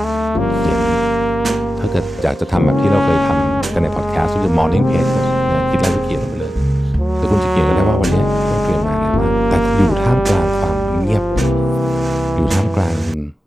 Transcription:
Already playing: D2 D3 F#3 C4 D#4
0.04 A3
0.34 G1 F3 G3 A#3 C#4 F4, brush sweep
0.39 A#3
1.45 G4, brush sweep, snare, hi-hat pedal
1.82 A#4
2.19 C5, muted upright bass stroke
2.53 F#1 E3 G#3 A#3 C#4, brush sweep
2.57 C#4 F#4
3.62 G3, brush sweep, snare, hi-hat pedal
3.71 G#3
4.47 A#3
4.72 F1 D#3 G#3 A#3 B3, brush sweep
4.76 C4 G4
4.82 C4
5.83 G#4, brush sweep, snare, hi-hat pedal
6.19 A#1
6.40 A#4
6.56 C#2
6.93 D2, brush sweep
7.00 F#3
7.69 D#3 F#3 C4 D4
7.74 F#4
8.03 F#1, brush sweep, snare, hi-hat pedal
8.10 G#3
8.83 A3
9.12 G1 F3 G3 A#3, brush sweep
9.16 A#3 C#4 G4
9.92 G3
10.25 brush sweep, snare, hi-hat pedal
11.05 F3
11.31 E3
11.36 C2 A#3 C4, brush sweep, snare
11.41 E3 G4
12.48 F#2, brush sweep, snare, hi-hat pedal

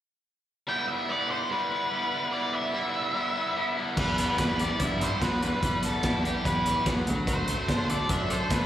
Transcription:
0.67 G3 B3 E4 G5
0.88 E5
1.08 G3 B3 E4 D5
1.31 C5
1.49 G3 B3 E4 B4
1.70 B3 E4
1.91 G3 B3 E4
2.11 B3 E4
2.31 G3 B3 E4 D5
2.53 E5
2.73 G3 B3 E4
3.14 G3 B3 E4
3.35 B3 E4
3.56 G3 B3 E4
3.77 G3 B3 E4
3.97 E2 G3 B4, kick, crash
4.18 B3, closed hi-hat
4.38 E2 E4, kick, snare, closed hi-hat
4.59 G4 D5, closed hi-hat
4.79 G2 E4 E5, kick, closed hi-hat
5.00 G4 C5, closed hi-hat
5.21 E2 B3 B4, kick, snare, closed hi-hat
5.42 G3 B4, closed hi-hat
5.62 E2 G3, kick, closed hi-hat
5.83 B3 A4, closed hi-hat
6.03 E2 E4, kick, snare, closed hi-hat
6.25 G4, closed hi-hat
6.45 E2 E4 B4, kick, closed hi-hat
6.66 G4, closed hi-hat
6.86 E2 B3, kick, snare, closed hi-hat
7.07 D2 F#3, closed hi-hat
7.27 F#3 C5, kick, closed hi-hat
7.47 A3, closed hi-hat
7.68 D2 D4, kick, snare, closed hi-hat
7.89 A4 D5, closed hi-hat
8.09 F#2 D4 E5, kick, closed hi-hat
8.30 A4 C5, closed hi-hat
8.50 D2 A3 B4, kick, snare, closed hi-hat

